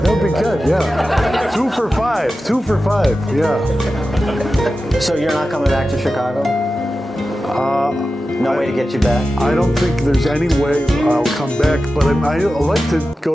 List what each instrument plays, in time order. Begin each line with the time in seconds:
Already playing: steel-string acoustic guitar G#3 F4 A#4
0.04 fingered electric bass D#2, steel-string acoustic guitar D#3, nylon-string guitar A#4, kick, shaker
0.28 shaker
0.43 steel-string acoustic guitar A#3, nylon-string guitar G#4, shaker
0.65 fingered electric bass D#2, shaker
0.80 steel-string acoustic guitar D#4, cross-stick, shaker
1.04 shaker
1.18 steel-string acoustic guitar A#3, nylon-string guitar F#4, kick, shaker
1.40 shaker
1.55 shaker
1.77 shaker
1.91 steel-string acoustic guitar D#4, kick, cross-stick, shaker
2.13 nylon-string guitar F4, shaker
2.29 cross-stick, shaker
2.53 shaker
2.66 fingered electric bass G#1, steel-string acoustic guitar G#2, shaker
2.90 shaker
3.04 steel-string acoustic guitar G#2, kick, shaker
3.28 shaker
3.38 nylon-string guitar C5
3.42 steel-string acoustic guitar G#3, nylon-string guitar A#4, shaker
3.64 fingered electric bass C2, shaker
3.79 steel-string acoustic guitar C4, cross-stick, shaker
4.03 shaker
4.17 steel-string acoustic guitar G#3, nylon-string guitar G#4, kick, shaker
4.39 shaker
4.54 steel-string acoustic guitar F4, kick, shaker
4.58 nylon-string guitar A#4
4.77 shaker
4.91 nylon-string guitar C5, kick, cross-stick, shaker
5.16 shaker
5.29 steel-string acoustic guitar F4, cross-stick, shaker
5.54 shaker
5.66 fingered electric bass F#1, steel-string acoustic guitar G#3, kick, shaker
5.68 nylon-string guitar C#5, shaker
5.89 shaker
5.92 shaker
6.04 steel-string acoustic guitar G#2, nylon-string guitar D#5
6.42 steel-string acoustic guitar G#3, nylon-string guitar F5
6.77 steel-string acoustic guitar C4
7.16 steel-string acoustic guitar G#3, nylon-string guitar C5
7.53 steel-string acoustic guitar F4
7.91 steel-string acoustic guitar C4
8.29 steel-string acoustic guitar F4
8.66 steel-string acoustic guitar G#3
9.02 fingered electric bass C#2, steel-string acoustic guitar C#3, nylon-string guitar G#3, kick, crash, shaker
9.25 shaker
9.40 nylon-string guitar A#3, steel-string acoustic guitar F4, shaker
9.62 fingered electric bass A#1, shaker
9.76 steel-string acoustic guitar A#3, snare, shaker
9.99 shaker
10.14 steel-string acoustic guitar G#4, kick, shaker
10.35 shaker
10.51 nylon-string guitar C#4, steel-string acoustic guitar D#4, kick, shaker
10.73 steel-string acoustic guitar F4, shaker
10.87 nylon-string guitar D#4, steel-string acoustic guitar G#4, kick, snare, shaker
11.10 shaker
11.24 steel-string acoustic guitar D#4, snare, shaker
11.47 steel-string acoustic guitar F4, shaker
11.62 fingered electric bass C#2, nylon-string guitar C#4, steel-string acoustic guitar G#4, kick, shaker
11.86 shaker
12.01 fingered electric bass D#2, steel-string acoustic guitar D#3, nylon-string guitar A#3, kick, shaker
12.24 shaker
12.39 steel-string acoustic guitar D#4, shaker
12.60 fingered electric bass D#2, shaker
12.63 shaker
12.76 steel-string acoustic guitar A#3, nylon-string guitar A#3, snare, shaker
13.00 shaker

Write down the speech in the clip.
That would be good. Yeah, two for five. Two for five. Yeah. So you're not coming back to Chicago? Uh, no way to get you back. I don't think there's any way I'll come back, but I'm, I like to go